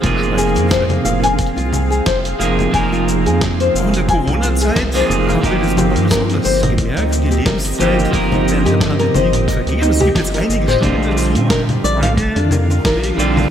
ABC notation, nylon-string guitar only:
X:1
M:4/4
L:1/16
Q:"Swing 16ths" 1/4=89
K:Fdor
V:1 name="Nylon-string guitar"
F2 A2 c z f a z F z A c z f z | a F z A z c f z a z F A z c z f | E2 G2 B z c e z E z G B z c z | e E z G z B c z e z E G z B z c |
D2 F2 B z d f z D z F B z d z |]